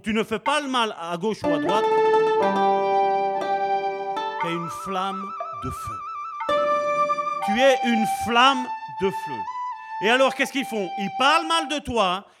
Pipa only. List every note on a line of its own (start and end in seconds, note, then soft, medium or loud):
1.44 1.67 D4 medium
1.69 1.74 A4 medium
1.75 1.82 A4 medium
1.84 1.90 A4 medium
1.91 1.96 A4 medium
1.98 2.04 A4 medium
2.05 2.12 A4 medium
2.13 2.18 A4 medium
2.20 2.25 A4 medium
2.27 2.34 A4 medium
2.42 2.54 G4 medium
2.56 3.37 G4 medium
3.41 4.11 G4 medium
4.17 4.39 A4 medium
6.49 7.38 D5 medium